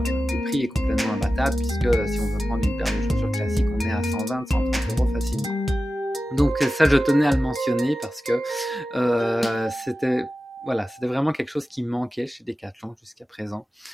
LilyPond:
<<
  \new Staff \with { instrumentName = "Vibraphone" } { \time 4/4 \key aes \major \tempo 4 = 128 <c' c''>8 <bes bes'>8 r8 <c' c''>8 <bes bes'>4. <g g'>8 | <aes aes'>4 <bes bes'>8 <c' c''>8 <bes bes'>8 <c' c''>8 <aes aes'>4 | <bes bes'>8 <bes bes'>8 r8 <c' c''>8 <bes bes'>4. <g g'>8 | <g' g''>4 <bes' bes''>8 <c'' c'''>8 <bes' bes''>8 <c'' c'''>8 <bes' bes''>4 |
<c'' c'''>8 <bes' bes''>8 r8 <c'' c'''>8 <bes' bes''>4. <g' g''>8 | g''2. r4 | r1 | }
  \new Staff \with { instrumentName = "808-style bass" } { \clef bass \time 4/4 \key aes \major c,16 des,8 r8. c,8 r8 c,4 ees,16 c,16 | aes,,4. aes,,4 aes,8. ees,16 bes,,8 | f,8. r8. bes,,8. bes,16 bes,,8. des16 r8 | r1 |
r1 | r1 | r1 | }
  \new DrumStaff \with { instrumentName = "Drums" } \drummode { \time 4/4 hh8 hh8 hh8 <hh bd>8 <hc hh>8 <hh bd>8 hh32 hh32 hh32 hh32 hh16 bd16 | <hh bd>8 hho8 hh8 <hh bd>8 <hc hh>8 <hh bd>8 hh8 <hh bd>8 | \tuplet 3/2 { hh16 r16 r16 <hh hho>16 hh16 hh16 } hh8 <hh bd>8 \tuplet 3/2 { <hc hh>16 hh16 hh16 <hh bd>16 r16 r16 } hh32 hh32 hh32 hh32 hh8 | <hh bd>4 hh8 <hh bd>8 <hc hh>8 <hh bd>8 hh8 <hh bd>8 |
hh8 hh8 hh8 hh8 r4 r4 | sn4 r4 r4 r4 | r4 r4 r4 r4 | }
>>